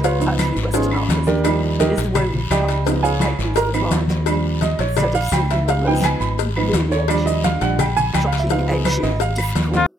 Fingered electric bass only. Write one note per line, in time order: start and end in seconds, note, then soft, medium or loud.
0.00 0.51 C#2 loud
0.56 1.06 G#1 loud
1.09 1.92 D#2 loud
1.98 2.47 A#1 loud
2.50 3.33 C#2 loud
3.39 3.88 G#1 medium
3.91 4.74 D#2 loud
4.79 5.29 A#1 medium
5.32 6.14 C#2 loud
6.20 6.70 G#1 medium
6.74 7.56 D#2 loud
7.62 8.11 A#1 medium
8.15 8.97 C#2 loud
9.03 9.52 G#1 medium
9.55 9.87 D#2 loud